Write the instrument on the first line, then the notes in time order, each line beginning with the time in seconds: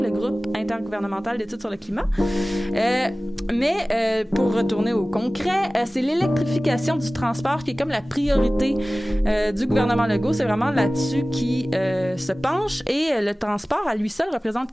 reed electric piano
Already playing: G#3 D#4 G4 C5
2.18 G3 D4 F4 A#4
4.32 G3 D4 F4 A#4
6.21 C3 A#3 D#4 D5
8.35 G#3 D#4 G4 C5
9.69 A#2 G#3 D#4 G#4
9.78 A#4
10.75 C3 C4 D#4 A#4